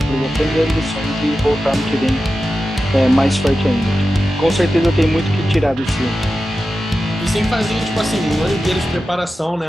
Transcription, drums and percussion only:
0.01 kick medium
0.35 kick loud
0.35 china medium
0.70 kick medium
1.04 china medium
1.39 kick medium
1.73 snare loud
1.73 china soft
2.09 kick medium
2.26 kick medium
2.43 china medium
2.78 kick loud
3.12 china medium
3.47 kick loud
3.82 china medium
4.16 kick medium
4.50 snare loud
4.50 china medium
4.85 kick medium
5.02 kick medium
5.19 china medium
5.54 kick medium
5.88 kick loud
5.88 china medium
6.23 kick medium
6.58 china medium
6.92 kick medium
7.27 kick medium
7.44 kick medium
7.61 snare medium
7.80 snare medium
7.96 snare medium
8.14 snare medium
8.31 snare medium
8.47 snare medium
8.65 snare medium
8.65 floor tom loud

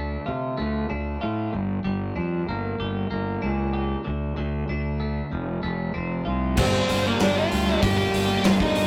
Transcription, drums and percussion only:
6.57 kick loud
6.57 crash loud
6.89 open hi-hat medium
7.20 snare loud
7.20 open hi-hat medium
7.52 open hi-hat medium
7.82 kick loud
7.82 open hi-hat medium
8.14 open hi-hat medium
8.44 snare loud
8.44 open hi-hat medium
8.60 kick medium
8.75 open hi-hat medium

